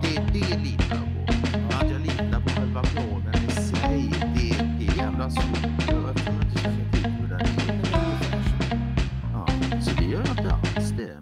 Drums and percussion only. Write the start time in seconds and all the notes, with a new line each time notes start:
0.03 snare
0.28 kick
0.42 snare
0.79 kick, snare
0.93 snare
1.30 kick, snare
1.44 snare
1.70 snare
1.82 kick
2.08 snare
2.33 kick
2.47 snare
2.84 kick, snare
2.98 snare
3.35 kick, snare
3.48 snare
3.74 snare
3.86 kick
4.12 snare
4.37 kick, snare
4.51 snare
4.88 kick, snare
5.39 kick, snare
5.53 snare
5.79 snare
5.91 kick
6.16 snare
6.42 kick
6.56 snare
6.93 kick, snare
7.44 kick, snare
7.58 snare
7.83 snare
7.95 kick, crash
8.21 snare
8.46 kick
8.60 snare
8.97 kick, snare
9.48 kick, snare
9.61 snare
9.87 snare
9.99 kick
10.24 snare
10.50 kick
10.64 snare